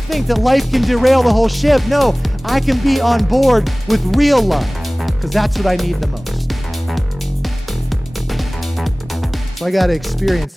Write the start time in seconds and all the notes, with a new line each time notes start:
0.03 closed hi-hat
0.12 E1, open hi-hat, shaker
0.26 shaker
0.36 E1, kick, closed hi-hat, shaker
0.50 closed hi-hat
0.60 E1, open hi-hat, shaker
0.73 E1, snare, closed hi-hat, shaker
0.83 kick, snare, closed hi-hat, shaker
0.97 E2, closed hi-hat
1.06 open hi-hat, shaker
1.21 closed hi-hat, shaker
1.30 G1, kick, closed hi-hat, shaker
1.44 F#1, closed hi-hat
1.54 open hi-hat, shaker
1.68 kick, shaker
1.78 E1, kick, snare, closed hi-hat, shaker
1.92 closed hi-hat
2.01 E1, open hi-hat, shaker
2.15 closed hi-hat, shaker
2.25 E1, kick, closed hi-hat, shaker
2.39 closed hi-hat
2.48 E1, open hi-hat, shaker
2.62 closed hi-hat, shaker
2.72 kick, snare, closed hi-hat, shaker
2.86 E2, closed hi-hat
2.96 A4, open hi-hat, shaker
3.09 shaker
3.19 F#1, kick, closed hi-hat, shaker
3.33 closed hi-hat
3.43 open hi-hat, shaker
3.57 shaker
3.66 kick, snare, closed hi-hat, shaker
3.81 closed hi-hat
3.90 E1, open hi-hat, shaker
4.04 shaker
4.13 E1, kick, closed hi-hat, shaker
4.28 closed hi-hat
4.37 E1, open hi-hat, shaker
4.51 E1, snare, closed hi-hat, shaker
4.61 kick, snare, closed hi-hat, shaker
4.75 E2, closed hi-hat
4.85 open hi-hat, shaker
4.99 shaker
5.08 F#1, kick, closed hi-hat, shaker
5.22 closed hi-hat
5.32 open hi-hat, shaker
5.46 kick, shaker
5.56 kick, snare, closed hi-hat, shaker
5.70 closed hi-hat
5.79 G1, open hi-hat, shaker
5.93 shaker
6.03 E1, kick, closed hi-hat, shaker
6.17 closed hi-hat
6.26 E1, open hi-hat, shaker
6.40 closed hi-hat, shaker
6.50 kick, snare, closed hi-hat, shaker
6.64 E2, closed hi-hat
6.74 open hi-hat, shaker
6.87 shaker
6.97 F#1, kick, closed hi-hat, shaker
7.11 closed hi-hat
7.21 open hi-hat, shaker
7.36 shaker
7.45 kick, snare, closed hi-hat, shaker
7.59 closed hi-hat
7.68 E1, open hi-hat, shaker
7.82 shaker
7.92 E1, kick, closed hi-hat, shaker
8.06 closed hi-hat
8.15 E1, open hi-hat, shaker
8.29 E1, snare, closed hi-hat, shaker
8.39 kick, snare, closed hi-hat, shaker
8.53 E2, closed hi-hat
8.62 open hi-hat, shaker
8.76 closed hi-hat, shaker
8.86 E1, kick, closed hi-hat, shaker
9.00 closed hi-hat
9.10 E2, open hi-hat, shaker
9.24 kick, closed hi-hat, shaker
9.34 kick, snare, closed hi-hat, shaker
9.47 closed hi-hat
9.57 open hi-hat, shaker
9.71 shaker
9.81 E1, kick, closed hi-hat, shaker
9.95 closed hi-hat
10.04 E1, open hi-hat, shaker
10.18 closed hi-hat, shaker
10.27 kick, snare, closed hi-hat, shaker
10.42 E2, closed hi-hat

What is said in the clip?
think that life can derail the whole ship. No, I can be on board with real love because that's what I need the most. So I got to experience